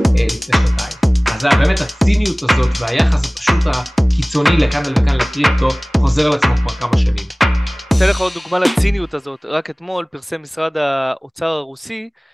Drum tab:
CC |----------------|----------------|----------------|----------------|
HH |xxoxxxoxxxoxxxox|xxoxxxoxxxoxxxox|xxoxxxoxxxoxxxox|xxoxxxoxxxoxxxox|
CP |----x-----x-x---|----x-------x---|----x-----x-x---|----x-------x---|
SD |----------------|----------------|----------------|----------------|
BD |o---o---o---o---|o---o---o---o---|o---o---o---o---|o---o---o---o---|

CC |x---------------|----------------|
HH |----------------|----------------|
CP |----------------|----------------|
SD |------o---------|----------------|
BD |o------o--------|----------------|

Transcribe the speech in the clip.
אה, לפני שנתיים. אז באמת הציניות הזאת והיחס הפשוט הקיצוני לכאן וכאן לקריפטו חוזר על עצמו כבר כמה שנים. אתן לך עוד דוגמה לציניות הזאת, רק אתמול פרסם משרד האוצר הרוסי